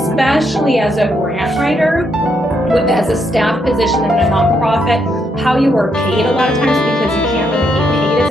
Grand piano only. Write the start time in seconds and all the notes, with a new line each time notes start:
Already playing: F3 G3 A3 B3 E4
0.25 D2
0.53 F3 G3 A3 B3 E4 G5
0.83 D2
1.00 D5
1.10 F3 G3 A3 B3 E4 F5
1.38 D2 F#5
1.56 F#5
1.66 E3 F#3 B3 C4 D4
1.94 A1
2.14 A5
2.21 E3 F#3 B3 C4 D4
2.26 F#5
2.44 D5
2.50 A1 C5
2.70 E5
2.79 E3 F#3 B3 C4 D4
3.07 A1
3.35 E3 F#3 B3 C4 D4
3.64 C2
3.83 A#5
3.92 E3 A3 A#3 C4 D4 G5
4.10 F5
4.21 G1 E5
4.39 F5
4.49 E3 A3 A#3 C4 D4 G5
4.68 A5
4.76 G2
4.81 B5
5.05 F3 G3 A3 B3 E4
5.34 D2
5.63 E3 F#3 B3 C4 D4
5.91 G2
6.18 F3 G3 A3 B3 E4
6.47 D2 D3
6.76 F3 G3 A3 B3 E4
7.04 C2
7.33 E3 A3 A#3 C4 D4
7.61 G1
7.89 E3 A3 A#3 C4 D4
8.18 G2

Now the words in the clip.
especially mm-hmm. as a grant writer, as a staff position in a nonprofit, how you are paid a lot of times because you can't really be paid as